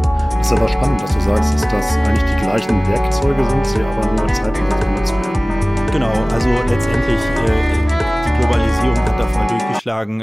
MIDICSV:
0, 0, Header, 1, 7, 480
1, 0, Start_track
1, 0, Tempo, 530973
1, 993, Time_signature, 4, 2, 24, 8
1, 8853, End_track
2, 0, Start_track
2, 0, Title_t, "Santur"
2, 0, Program_c, 0, 15
2, 0, Note_on_c, 0, 66, 76
2, 0, Note_on_c, 0, 69, 80
2, 0, Note_on_c, 0, 71, 84
2, 35, Note_on_c, 0, 61, 86
2, 271, Note_off_c, 0, 66, 0
2, 274, Note_on_c, 0, 66, 78
2, 414, Note_off_c, 0, 61, 0
2, 418, Note_on_c, 0, 61, 74
2, 513, Note_off_c, 0, 69, 0
2, 517, Note_on_c, 0, 69, 87
2, 586, Note_off_c, 0, 71, 0
2, 653, Note_off_c, 0, 66, 0
2, 657, Note_on_c, 0, 66, 79
2, 750, Note_off_c, 0, 66, 0
2, 754, Note_on_c, 0, 66, 79
2, 1231, Note_off_c, 0, 61, 0
2, 1235, Note_on_c, 0, 61, 74
2, 1468, Note_off_c, 0, 66, 0
2, 1472, Note_on_c, 0, 66, 81
2, 1613, Note_off_c, 0, 61, 0
2, 1616, Note_on_c, 0, 61, 76
2, 1708, Note_off_c, 0, 69, 0
2, 1711, Note_on_c, 0, 69, 75
2, 1851, Note_off_c, 0, 66, 0
2, 1854, Note_on_c, 0, 66, 74
2, 1951, Note_off_c, 0, 66, 0
2, 1954, Note_on_c, 0, 66, 77
2, 2427, Note_off_c, 0, 61, 0
2, 2431, Note_on_c, 0, 61, 88
2, 2668, Note_off_c, 0, 66, 0
2, 2671, Note_on_c, 0, 66, 79
2, 2807, Note_off_c, 0, 61, 0
2, 2811, Note_on_c, 0, 61, 73
2, 2912, Note_on_c, 0, 71, 75
2, 3054, Note_on_c, 0, 67, 77
2, 3108, Note_off_c, 0, 66, 0
2, 3149, Note_off_c, 0, 67, 0
2, 3153, Note_on_c, 0, 67, 77
2, 3393, Note_on_c, 0, 64, 74
2, 3632, Note_on_c, 0, 62, 76
2, 3686, Note_off_c, 0, 61, 0
2, 3868, Note_off_c, 0, 67, 0
2, 3872, Note_on_c, 0, 67, 77
2, 4011, Note_off_c, 0, 62, 0
2, 4015, Note_on_c, 0, 62, 76
2, 4107, Note_off_c, 0, 71, 0
2, 4111, Note_on_c, 0, 71, 74
2, 4246, Note_off_c, 0, 67, 0
2, 4250, Note_on_c, 0, 67, 75
2, 4345, Note_off_c, 0, 67, 0
2, 4348, Note_on_c, 0, 67, 87
2, 4358, Note_off_c, 0, 69, 0
2, 4588, Note_off_c, 0, 64, 0
2, 4591, Note_on_c, 0, 64, 79
2, 4827, Note_off_c, 0, 62, 0
2, 4830, Note_on_c, 0, 62, 84
2, 5068, Note_off_c, 0, 67, 0
2, 5072, Note_on_c, 0, 67, 74
2, 5207, Note_off_c, 0, 62, 0
2, 5211, Note_on_c, 0, 62, 70
2, 5305, Note_off_c, 0, 71, 0
2, 5309, Note_on_c, 0, 71, 80
2, 5449, Note_off_c, 0, 67, 0
2, 5452, Note_on_c, 0, 67, 77
2, 5545, Note_off_c, 0, 67, 0
2, 5549, Note_on_c, 0, 67, 77
2, 5786, Note_off_c, 0, 64, 0
2, 5790, Note_on_c, 0, 64, 87
2, 6028, Note_off_c, 0, 62, 0
2, 6031, Note_on_c, 0, 62, 70
2, 6269, Note_off_c, 0, 67, 0
2, 6273, Note_on_c, 0, 67, 89
2, 6409, Note_off_c, 0, 62, 0
2, 6412, Note_on_c, 0, 62, 77
2, 6508, Note_off_c, 0, 71, 0
2, 6511, Note_on_c, 0, 71, 77
2, 6653, Note_off_c, 0, 67, 0
2, 6656, Note_on_c, 0, 67, 74
2, 6753, Note_on_c, 0, 66, 78
2, 6807, Note_off_c, 0, 67, 0
2, 6991, Note_off_c, 0, 62, 0
2, 6995, Note_on_c, 0, 62, 76
2, 7236, Note_on_c, 0, 61, 75
2, 7290, Note_off_c, 0, 62, 0
2, 7472, Note_off_c, 0, 66, 0
2, 7476, Note_on_c, 0, 66, 81
2, 7613, Note_off_c, 0, 61, 0
2, 7616, Note_on_c, 0, 61, 82
2, 7715, Note_on_c, 0, 69, 86
2, 7854, Note_off_c, 0, 66, 0
2, 7858, Note_on_c, 0, 66, 81
2, 7955, Note_off_c, 0, 66, 0
2, 7958, Note_on_c, 0, 66, 75
2, 8202, Note_on_c, 0, 62, 89
2, 8256, Note_off_c, 0, 61, 0
2, 8440, Note_on_c, 0, 61, 79
2, 8495, Note_off_c, 0, 62, 0
2, 8674, Note_off_c, 0, 66, 0
2, 8678, Note_on_c, 0, 66, 83
2, 8816, Note_off_c, 0, 61, 0
2, 8820, Note_on_c, 0, 61, 73
2, 8853, Note_off_c, 0, 61, 0
2, 8853, Note_off_c, 0, 64, 0
2, 8853, Note_off_c, 0, 66, 0
2, 8853, Note_off_c, 0, 69, 0
2, 8853, Note_off_c, 0, 71, 0
2, 8853, End_track
3, 0, Start_track
3, 0, Title_t, "Ambient pad"
3, 0, Program_c, 1, 92
3, 0, Note_on_c, 1, 50, 82
3, 0, Note_on_c, 1, 57, 83
3, 0, Note_on_c, 1, 59, 67
3, 0, Note_on_c, 1, 73, 71
3, 0, Note_on_c, 1, 78, 73
3, 460, Note_off_c, 1, 59, 0
3, 2913, Note_off_c, 1, 57, 0
3, 3139, Note_on_c, 1, 52, 81
3, 3374, Note_on_c, 1, 59, 78
3, 3842, Note_off_c, 1, 73, 0
3, 3958, Note_on_c, 1, 71, 70
3, 4469, Note_off_c, 1, 78, 0
3, 4576, Note_on_c, 1, 64, 80
3, 6756, Note_off_c, 1, 52, 0
3, 7145, Note_on_c, 1, 57, 72
3, 7396, Note_off_c, 1, 71, 0
3, 7484, Note_on_c, 1, 66, 92
3, 7980, Note_on_c, 1, 73, 83
3, 8120, Note_off_c, 1, 59, 0
3, 8196, Note_off_c, 1, 64, 0
3, 8853, Note_off_c, 1, 50, 0
3, 8853, Note_off_c, 1, 57, 0
3, 8853, Note_off_c, 1, 66, 0
3, 8853, Note_off_c, 1, 73, 0
3, 8853, End_track
4, 0, Start_track
4, 0, Title_t, "Cello"
4, 0, Program_c, 2, 42
4, 274, Note_on_c, 2, 54, 94
4, 991, Note_on_c, 2, 55, 92
4, 1005, Note_off_c, 2, 54, 0
4, 1232, Note_on_c, 2, 57, 93
4, 1246, Note_off_c, 2, 55, 0
4, 1467, Note_on_c, 2, 59, 88
4, 1481, Note_off_c, 2, 57, 0
4, 1713, Note_on_c, 2, 61, 100
4, 1726, Note_off_c, 2, 59, 0
4, 2190, Note_on_c, 2, 54, 96
4, 2203, Note_off_c, 2, 61, 0
4, 2909, Note_on_c, 2, 55, 98
4, 2922, Note_off_c, 2, 54, 0
4, 3624, Note_on_c, 2, 57, 93
4, 3638, Note_off_c, 2, 55, 0
4, 3858, Note_off_c, 2, 57, 0
4, 3863, Note_on_c, 2, 59, 100
4, 3973, Note_off_c, 2, 59, 0
4, 4108, Note_on_c, 2, 54, 102
4, 4824, Note_on_c, 2, 55, 106
4, 4837, Note_off_c, 2, 54, 0
4, 5545, Note_on_c, 2, 57, 99
4, 5559, Note_off_c, 2, 55, 0
4, 5786, Note_on_c, 2, 59, 113
4, 5800, Note_off_c, 2, 57, 0
4, 6029, Note_on_c, 2, 61, 111
4, 6042, Note_off_c, 2, 59, 0
4, 6742, Note_off_c, 2, 61, 0
4, 6747, Note_on_c, 2, 62, 115
4, 7105, Note_off_c, 2, 62, 0
4, 7132, Note_on_c, 2, 64, 122
4, 7468, Note_on_c, 2, 62, 108
4, 7482, Note_off_c, 2, 64, 0
4, 7707, Note_on_c, 2, 61, 118
4, 7720, Note_off_c, 2, 62, 0
4, 7948, Note_on_c, 2, 54, 113
4, 7961, Note_off_c, 2, 61, 0
4, 8669, Note_on_c, 2, 55, 99
4, 8682, Note_off_c, 2, 54, 0
4, 8853, Note_off_c, 2, 55, 0
4, 8853, End_track
5, 0, Start_track
5, 0, Title_t, "Sub bass"
5, 0, Program_c, 3, 38
5, 0, Note_on_c, 3, 38, 101
5, 242, Note_off_c, 3, 38, 0
5, 272, Note_on_c, 3, 33, 95
5, 850, Note_off_c, 3, 33, 0
5, 993, Note_on_c, 3, 38, 91
5, 1442, Note_off_c, 3, 38, 0
5, 1711, Note_on_c, 3, 38, 102
5, 2162, Note_off_c, 3, 38, 0
5, 2433, Note_on_c, 3, 42, 81
5, 2635, Note_off_c, 3, 42, 0
5, 2674, Note_on_c, 3, 33, 79
5, 2875, Note_off_c, 3, 33, 0
5, 2915, Note_on_c, 3, 28, 92
5, 3363, Note_off_c, 3, 28, 0
5, 3633, Note_on_c, 3, 28, 102
5, 4083, Note_off_c, 3, 28, 0
5, 4112, Note_on_c, 3, 31, 95
5, 4690, Note_off_c, 3, 31, 0
5, 4833, Note_on_c, 3, 28, 100
5, 5283, Note_off_c, 3, 28, 0
5, 5551, Note_on_c, 3, 28, 98
5, 5754, Note_off_c, 3, 28, 0
5, 5795, Note_on_c, 3, 26, 83
5, 6723, Note_off_c, 3, 26, 0
5, 6754, Note_on_c, 3, 38, 101
5, 7203, Note_off_c, 3, 38, 0
5, 7473, Note_on_c, 3, 38, 102
5, 7922, Note_off_c, 3, 38, 0
5, 7955, Note_on_c, 3, 33, 91
5, 8532, Note_off_c, 3, 33, 0
5, 8853, End_track
6, 0, Start_track
6, 0, Title_t, "Tabla"
6, 3060, Note_on_c, 9, 60, 60
6, 3151, Note_off_c, 9, 60, 0
6, 3156, Note_on_c, 9, 64, 87
6, 3246, Note_off_c, 9, 64, 0
6, 3778, Note_on_c, 9, 60, 70
6, 3869, Note_off_c, 9, 60, 0
6, 4107, Note_on_c, 9, 63, 64
6, 4197, Note_off_c, 9, 63, 0
6, 4260, Note_on_c, 9, 60, 86
6, 4260, Note_on_c, 9, 63, 66
6, 4350, Note_off_c, 9, 60, 0
6, 4351, Note_off_c, 9, 63, 0
6, 4491, Note_on_c, 9, 60, 54
6, 4493, Note_on_c, 9, 63, 67
6, 4582, Note_off_c, 9, 60, 0
6, 4584, Note_off_c, 9, 63, 0
6, 4603, Note_on_c, 9, 63, 49
6, 4693, Note_off_c, 9, 63, 0
6, 4969, Note_on_c, 9, 60, 62
6, 5060, Note_off_c, 9, 60, 0
6, 5076, Note_on_c, 9, 64, 96
6, 5166, Note_off_c, 9, 64, 0
6, 5554, Note_on_c, 9, 63, 65
6, 5644, Note_off_c, 9, 63, 0
6, 5701, Note_on_c, 9, 60, 69
6, 5791, Note_off_c, 9, 60, 0
6, 5932, Note_on_c, 9, 60, 71
6, 5939, Note_on_c, 9, 63, 63
6, 6022, Note_off_c, 9, 60, 0
6, 6030, Note_off_c, 9, 63, 0
6, 6036, Note_on_c, 9, 64, 89
6, 6127, Note_off_c, 9, 64, 0
6, 6166, Note_on_c, 9, 63, 69
6, 6256, Note_off_c, 9, 63, 0
6, 6417, Note_on_c, 9, 64, 93
6, 6507, Note_off_c, 9, 64, 0
6, 6508, Note_on_c, 9, 63, 59
6, 6509, Note_on_c, 9, 60, 40
6, 6598, Note_off_c, 9, 63, 0
6, 6600, Note_off_c, 9, 60, 0
6, 6654, Note_on_c, 9, 60, 74
6, 6744, Note_off_c, 9, 60, 0
6, 6899, Note_on_c, 9, 60, 66
6, 6989, Note_off_c, 9, 60, 0
6, 6998, Note_on_c, 9, 64, 82
6, 7088, Note_off_c, 9, 64, 0
6, 7613, Note_on_c, 9, 60, 81
6, 7704, Note_off_c, 9, 60, 0
6, 7959, Note_on_c, 9, 63, 64
6, 8049, Note_off_c, 9, 63, 0
6, 8101, Note_on_c, 9, 63, 72
6, 8110, Note_on_c, 9, 60, 77
6, 8191, Note_off_c, 9, 63, 0
6, 8200, Note_off_c, 9, 60, 0
6, 8337, Note_on_c, 9, 63, 74
6, 8339, Note_on_c, 9, 60, 60
6, 8427, Note_off_c, 9, 63, 0
6, 8430, Note_off_c, 9, 60, 0
6, 8445, Note_on_c, 9, 63, 58
6, 8535, Note_off_c, 9, 63, 0
6, 8809, Note_on_c, 9, 60, 73
6, 8853, Note_off_c, 9, 60, 0
6, 8853, End_track
7, 0, Start_track
7, 0, Title_t, "Drums"
7, 34, Note_on_c, 9, 42, 53
7, 36, Note_on_c, 9, 36, 108
7, 38, Note_on_c, 9, 69, 45
7, 124, Note_off_c, 9, 42, 0
7, 126, Note_off_c, 9, 36, 0
7, 128, Note_off_c, 9, 69, 0
7, 175, Note_on_c, 9, 42, 31
7, 179, Note_on_c, 9, 69, 22
7, 266, Note_off_c, 9, 42, 0
7, 270, Note_off_c, 9, 69, 0
7, 278, Note_on_c, 9, 69, 80
7, 368, Note_off_c, 9, 69, 0
7, 416, Note_on_c, 9, 42, 47
7, 420, Note_on_c, 9, 69, 36
7, 507, Note_off_c, 9, 42, 0
7, 511, Note_off_c, 9, 69, 0
7, 512, Note_on_c, 9, 37, 106
7, 512, Note_on_c, 9, 42, 53
7, 515, Note_on_c, 9, 36, 116
7, 517, Note_on_c, 9, 69, 46
7, 603, Note_off_c, 9, 37, 0
7, 603, Note_off_c, 9, 42, 0
7, 605, Note_off_c, 9, 36, 0
7, 607, Note_off_c, 9, 69, 0
7, 655, Note_on_c, 9, 42, 28
7, 659, Note_on_c, 9, 69, 23
7, 746, Note_off_c, 9, 42, 0
7, 750, Note_off_c, 9, 69, 0
7, 756, Note_on_c, 9, 69, 85
7, 847, Note_off_c, 9, 69, 0
7, 893, Note_on_c, 9, 42, 44
7, 897, Note_on_c, 9, 69, 35
7, 984, Note_off_c, 9, 42, 0
7, 988, Note_off_c, 9, 69, 0
7, 990, Note_on_c, 9, 42, 55
7, 994, Note_on_c, 9, 36, 113
7, 994, Note_on_c, 9, 69, 47
7, 1081, Note_off_c, 9, 42, 0
7, 1085, Note_off_c, 9, 36, 0
7, 1085, Note_off_c, 9, 69, 0
7, 1135, Note_on_c, 9, 69, 22
7, 1225, Note_off_c, 9, 69, 0
7, 1234, Note_on_c, 9, 69, 83
7, 1324, Note_off_c, 9, 69, 0
7, 1373, Note_on_c, 9, 42, 44
7, 1377, Note_on_c, 9, 69, 36
7, 1463, Note_off_c, 9, 42, 0
7, 1467, Note_off_c, 9, 69, 0
7, 1470, Note_on_c, 9, 37, 100
7, 1470, Note_on_c, 9, 42, 54
7, 1474, Note_on_c, 9, 36, 106
7, 1474, Note_on_c, 9, 69, 48
7, 1560, Note_off_c, 9, 37, 0
7, 1560, Note_off_c, 9, 42, 0
7, 1564, Note_off_c, 9, 36, 0
7, 1565, Note_off_c, 9, 69, 0
7, 1617, Note_on_c, 9, 69, 22
7, 1708, Note_off_c, 9, 69, 0
7, 1715, Note_on_c, 9, 69, 83
7, 1806, Note_off_c, 9, 69, 0
7, 1854, Note_on_c, 9, 42, 40
7, 1858, Note_on_c, 9, 69, 36
7, 1944, Note_off_c, 9, 42, 0
7, 1948, Note_off_c, 9, 69, 0
7, 1951, Note_on_c, 9, 42, 55
7, 1954, Note_on_c, 9, 36, 109
7, 1955, Note_on_c, 9, 69, 48
7, 2041, Note_off_c, 9, 42, 0
7, 2044, Note_off_c, 9, 36, 0
7, 2045, Note_off_c, 9, 69, 0
7, 2095, Note_on_c, 9, 42, 29
7, 2099, Note_on_c, 9, 69, 23
7, 2185, Note_off_c, 9, 42, 0
7, 2189, Note_off_c, 9, 69, 0
7, 2196, Note_on_c, 9, 69, 72
7, 2286, Note_off_c, 9, 69, 0
7, 2334, Note_on_c, 9, 42, 43
7, 2338, Note_on_c, 9, 69, 37
7, 2424, Note_off_c, 9, 42, 0
7, 2428, Note_off_c, 9, 69, 0
7, 2432, Note_on_c, 9, 37, 102
7, 2432, Note_on_c, 9, 42, 54
7, 2434, Note_on_c, 9, 36, 107
7, 2436, Note_on_c, 9, 69, 50
7, 2522, Note_off_c, 9, 37, 0
7, 2522, Note_off_c, 9, 42, 0
7, 2525, Note_off_c, 9, 36, 0
7, 2526, Note_off_c, 9, 69, 0
7, 2575, Note_on_c, 9, 42, 31
7, 2579, Note_on_c, 9, 69, 22
7, 2665, Note_off_c, 9, 42, 0
7, 2669, Note_off_c, 9, 69, 0
7, 2676, Note_on_c, 9, 69, 76
7, 2767, Note_off_c, 9, 69, 0
7, 2816, Note_on_c, 9, 42, 41
7, 2820, Note_on_c, 9, 69, 33
7, 2907, Note_off_c, 9, 42, 0
7, 2911, Note_off_c, 9, 69, 0
7, 2913, Note_on_c, 9, 42, 53
7, 2915, Note_on_c, 9, 36, 107
7, 2917, Note_on_c, 9, 69, 42
7, 3003, Note_off_c, 9, 42, 0
7, 3005, Note_off_c, 9, 36, 0
7, 3007, Note_off_c, 9, 69, 0
7, 3059, Note_on_c, 9, 69, 21
7, 3150, Note_off_c, 9, 69, 0
7, 3158, Note_on_c, 9, 69, 80
7, 3248, Note_off_c, 9, 69, 0
7, 3296, Note_on_c, 9, 42, 43
7, 3300, Note_on_c, 9, 69, 32
7, 3386, Note_off_c, 9, 42, 0
7, 3390, Note_off_c, 9, 69, 0
7, 3394, Note_on_c, 9, 36, 104
7, 3395, Note_on_c, 9, 37, 96
7, 3395, Note_on_c, 9, 42, 54
7, 3399, Note_on_c, 9, 69, 46
7, 3485, Note_off_c, 9, 36, 0
7, 3485, Note_off_c, 9, 37, 0
7, 3485, Note_off_c, 9, 42, 0
7, 3489, Note_off_c, 9, 69, 0
7, 3542, Note_on_c, 9, 69, 21
7, 3632, Note_off_c, 9, 69, 0
7, 3639, Note_on_c, 9, 69, 76
7, 3730, Note_off_c, 9, 69, 0
7, 3775, Note_on_c, 9, 42, 41
7, 3779, Note_on_c, 9, 69, 34
7, 3865, Note_off_c, 9, 42, 0
7, 3870, Note_off_c, 9, 69, 0
7, 3875, Note_on_c, 9, 36, 108
7, 3875, Note_on_c, 9, 42, 52
7, 3879, Note_on_c, 9, 69, 46
7, 3965, Note_off_c, 9, 36, 0
7, 3965, Note_off_c, 9, 42, 0
7, 3969, Note_off_c, 9, 69, 0
7, 4017, Note_on_c, 9, 42, 30
7, 4021, Note_on_c, 9, 69, 23
7, 4107, Note_off_c, 9, 42, 0
7, 4111, Note_off_c, 9, 69, 0
7, 4116, Note_on_c, 9, 69, 78
7, 4207, Note_off_c, 9, 69, 0
7, 4255, Note_on_c, 9, 42, 43
7, 4259, Note_on_c, 9, 69, 37
7, 4345, Note_off_c, 9, 42, 0
7, 4349, Note_off_c, 9, 69, 0
7, 4352, Note_on_c, 9, 37, 103
7, 4352, Note_on_c, 9, 42, 54
7, 4354, Note_on_c, 9, 36, 101
7, 4357, Note_on_c, 9, 69, 45
7, 4443, Note_off_c, 9, 37, 0
7, 4443, Note_off_c, 9, 42, 0
7, 4445, Note_off_c, 9, 36, 0
7, 4447, Note_off_c, 9, 69, 0
7, 4493, Note_on_c, 9, 42, 31
7, 4497, Note_on_c, 9, 69, 22
7, 4583, Note_off_c, 9, 42, 0
7, 4587, Note_off_c, 9, 69, 0
7, 4595, Note_on_c, 9, 69, 80
7, 4686, Note_off_c, 9, 69, 0
7, 4733, Note_on_c, 9, 42, 44
7, 4737, Note_on_c, 9, 69, 33
7, 4824, Note_off_c, 9, 42, 0
7, 4828, Note_off_c, 9, 69, 0
7, 4834, Note_on_c, 9, 36, 101
7, 4835, Note_on_c, 9, 42, 56
7, 4839, Note_on_c, 9, 69, 42
7, 4925, Note_off_c, 9, 36, 0
7, 4925, Note_off_c, 9, 42, 0
7, 4929, Note_off_c, 9, 69, 0
7, 4979, Note_on_c, 9, 69, 20
7, 5070, Note_off_c, 9, 69, 0
7, 5077, Note_on_c, 9, 69, 73
7, 5167, Note_off_c, 9, 69, 0
7, 5216, Note_on_c, 9, 42, 45
7, 5220, Note_on_c, 9, 69, 32
7, 5306, Note_off_c, 9, 42, 0
7, 5310, Note_off_c, 9, 69, 0
7, 5315, Note_on_c, 9, 36, 98
7, 5315, Note_on_c, 9, 37, 97
7, 5315, Note_on_c, 9, 42, 54
7, 5319, Note_on_c, 9, 69, 43
7, 5405, Note_off_c, 9, 36, 0
7, 5405, Note_off_c, 9, 37, 0
7, 5405, Note_off_c, 9, 42, 0
7, 5410, Note_off_c, 9, 69, 0
7, 5459, Note_on_c, 9, 69, 21
7, 5549, Note_off_c, 9, 69, 0
7, 5556, Note_on_c, 9, 69, 79
7, 5646, Note_off_c, 9, 69, 0
7, 5693, Note_on_c, 9, 42, 42
7, 5697, Note_on_c, 9, 69, 32
7, 5784, Note_off_c, 9, 42, 0
7, 5788, Note_off_c, 9, 69, 0
7, 5792, Note_on_c, 9, 42, 57
7, 5795, Note_on_c, 9, 36, 104
7, 5796, Note_on_c, 9, 69, 45
7, 5883, Note_off_c, 9, 42, 0
7, 5886, Note_off_c, 9, 36, 0
7, 5887, Note_off_c, 9, 69, 0
7, 5935, Note_on_c, 9, 42, 30
7, 5939, Note_on_c, 9, 69, 22
7, 6026, Note_off_c, 9, 42, 0
7, 6030, Note_off_c, 9, 69, 0
7, 6039, Note_on_c, 9, 69, 74
7, 6129, Note_off_c, 9, 69, 0
7, 6178, Note_on_c, 9, 42, 45
7, 6182, Note_on_c, 9, 69, 33
7, 6268, Note_off_c, 9, 42, 0
7, 6272, Note_off_c, 9, 69, 0
7, 6273, Note_on_c, 9, 37, 95
7, 6273, Note_on_c, 9, 42, 55
7, 6276, Note_on_c, 9, 36, 101
7, 6277, Note_on_c, 9, 69, 43
7, 6363, Note_off_c, 9, 37, 0
7, 6363, Note_off_c, 9, 42, 0
7, 6366, Note_off_c, 9, 36, 0
7, 6368, Note_off_c, 9, 69, 0
7, 6418, Note_on_c, 9, 42, 31
7, 6422, Note_on_c, 9, 69, 21
7, 6508, Note_off_c, 9, 42, 0
7, 6512, Note_off_c, 9, 69, 0
7, 6521, Note_on_c, 9, 69, 79
7, 6611, Note_off_c, 9, 69, 0
7, 6657, Note_on_c, 9, 42, 43
7, 6661, Note_on_c, 9, 69, 34
7, 6748, Note_off_c, 9, 42, 0
7, 6752, Note_off_c, 9, 69, 0
7, 6755, Note_on_c, 9, 36, 107
7, 6755, Note_on_c, 9, 42, 57
7, 6759, Note_on_c, 9, 69, 42
7, 6845, Note_off_c, 9, 42, 0
7, 6846, Note_off_c, 9, 36, 0
7, 6849, Note_off_c, 9, 69, 0
7, 6900, Note_on_c, 9, 69, 21
7, 6990, Note_off_c, 9, 69, 0
7, 6997, Note_on_c, 9, 69, 76
7, 7087, Note_off_c, 9, 69, 0
7, 7136, Note_on_c, 9, 42, 48
7, 7140, Note_on_c, 9, 69, 30
7, 7226, Note_off_c, 9, 42, 0
7, 7230, Note_off_c, 9, 69, 0
7, 7233, Note_on_c, 9, 37, 102
7, 7233, Note_on_c, 9, 42, 56
7, 7235, Note_on_c, 9, 36, 98
7, 7237, Note_on_c, 9, 69, 43
7, 7324, Note_off_c, 9, 37, 0
7, 7324, Note_off_c, 9, 42, 0
7, 7325, Note_off_c, 9, 36, 0
7, 7328, Note_off_c, 9, 69, 0
7, 7379, Note_on_c, 9, 69, 22
7, 7470, Note_off_c, 9, 69, 0
7, 7476, Note_on_c, 9, 69, 70
7, 7567, Note_off_c, 9, 69, 0
7, 7614, Note_on_c, 9, 42, 49
7, 7618, Note_on_c, 9, 69, 34
7, 7705, Note_off_c, 9, 42, 0
7, 7709, Note_off_c, 9, 69, 0
7, 7711, Note_on_c, 9, 42, 63
7, 7715, Note_on_c, 9, 36, 98
7, 7715, Note_on_c, 9, 69, 46
7, 7801, Note_off_c, 9, 42, 0
7, 7806, Note_off_c, 9, 36, 0
7, 7806, Note_off_c, 9, 69, 0
7, 7856, Note_on_c, 9, 42, 31
7, 7860, Note_on_c, 9, 69, 23
7, 7946, Note_off_c, 9, 42, 0
7, 7950, Note_off_c, 9, 69, 0
7, 7958, Note_on_c, 9, 69, 67
7, 8048, Note_off_c, 9, 69, 0
7, 8097, Note_on_c, 9, 42, 50
7, 8101, Note_on_c, 9, 69, 33
7, 8187, Note_off_c, 9, 42, 0
7, 8191, Note_off_c, 9, 69, 0
7, 8195, Note_on_c, 9, 37, 96
7, 8195, Note_on_c, 9, 42, 59
7, 8196, Note_on_c, 9, 36, 98
7, 8200, Note_on_c, 9, 69, 45
7, 8286, Note_off_c, 9, 37, 0
7, 8286, Note_off_c, 9, 42, 0
7, 8287, Note_off_c, 9, 36, 0
7, 8290, Note_off_c, 9, 69, 0
7, 8338, Note_on_c, 9, 42, 33
7, 8342, Note_on_c, 9, 69, 21
7, 8428, Note_off_c, 9, 42, 0
7, 8432, Note_off_c, 9, 69, 0
7, 8438, Note_on_c, 9, 69, 79
7, 8528, Note_off_c, 9, 69, 0
7, 8576, Note_on_c, 9, 42, 42
7, 8580, Note_on_c, 9, 69, 33
7, 8666, Note_off_c, 9, 42, 0
7, 8670, Note_off_c, 9, 69, 0
7, 8675, Note_on_c, 9, 42, 58
7, 8679, Note_on_c, 9, 69, 42
7, 8766, Note_off_c, 9, 42, 0
7, 8770, Note_off_c, 9, 69, 0
7, 8818, Note_on_c, 9, 42, 31
7, 8822, Note_on_c, 9, 69, 21
7, 8853, Note_off_c, 9, 42, 0
7, 8853, Note_off_c, 9, 69, 0
7, 8853, End_track
0, 0, End_of_file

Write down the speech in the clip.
Das ist aber spannend, dass du sagst, dass das eigentlich die gleichen Werkzeuge sind, sie aber nur zeitversetzt benutzt werden. Genau, also letztendlich äh, die Globalisierung hat da voll durchgeschlagen.